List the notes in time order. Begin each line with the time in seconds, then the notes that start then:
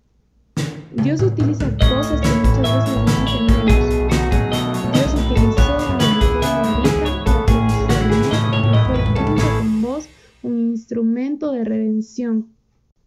0.57 snare
0.98 high tom
1.19 mid tom
1.40 mid tom
1.60 floor tom
1.81 A1 A2 C#4 D#5, kick, closed hi-hat
2.03 closed hi-hat
2.12 C#2
2.23 E4 C#5, snare, closed hi-hat
2.43 A1 E3 A4, kick, closed hi-hat
2.64 A2 C#4 E5, closed hi-hat
2.85 A2 C#5, closed hi-hat
2.96 A1
3.06 E4 A4, snare, closed hi-hat
3.17 A1
3.27 C#5, closed hi-hat
3.47 A2 C#4 A4, kick, closed hi-hat
3.68 B1 B2 A3 G#4, kick, closed hi-hat
3.91 closed hi-hat
4.00 B1
4.10 D#4 F#4, snare, closed hi-hat
4.31 A1 F#3 G#4, kick, closed hi-hat
4.52 B2 A3 D#5, snare, closed hi-hat
4.73 F#2 C#5, closed hi-hat
4.84 B2
4.94 G#2 D#5, snare, closed hi-hat
5.05 B1
5.14 A2 B4, snare, closed hi-hat
5.36 G#2 B2 A4, kick, closed hi-hat
5.57 C#2 C#3 B3 C#5, kick, closed hi-hat
5.79 snare, closed hi-hat
5.89 F#2
5.99 C#4 B4, snare, closed hi-hat
6.11 E4
6.21 C#2 E3 G#4, kick, closed hi-hat
6.42 C#3 B3 E5, closed hi-hat
6.63 G#2 C#5, closed hi-hat
6.74 C#2
6.84 E4 G#4, snare, closed hi-hat
6.95 C#2
7.05 C#5, closed hi-hat
7.26 B1 C#3 B3 A4, kick, closed hi-hat
7.48 A1 A2 C#4 G#4, kick, closed hi-hat
7.69 snare, closed hi-hat
7.80 A1
7.89 C#4 F#4, snare, closed hi-hat
8.01 E4
8.10 G#1 E3 G#4, snare
8.22 snare
8.31 A2 C#4 D#5, snare
8.43 high tom
8.53 A2 C#5, high tom
8.63 A2, mid tom
8.73 E4 D#5, mid tom
8.85 A1, mid tom
8.94 B4, mid tom
9.06 floor tom
9.16 C#2 A2 C#4 A4, floor tom
9.27 floor tom
9.37 A1 A2 E3 C#4 E4 A4, snare, open hi-hat
9.41 G#4